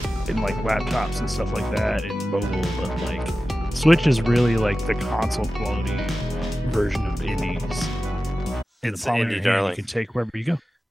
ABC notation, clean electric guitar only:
X:1
M:4/4
L:1/16
Q:1/4=139
K:Em
V:1 name="Clean electric guitar"
G2 z A2 z2 F8 z | B2 z B2 z2 A8 z | G2 z A2 z2 F8 z | G2 z F2 z2 ^D8 z |
G2 z A2 z2 F8 z |]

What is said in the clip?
and like laptops and stuff like that and mobile, but like Switch is really like the console quality version of indies. In It's the an palm of indie your hand, you can take wherever you go.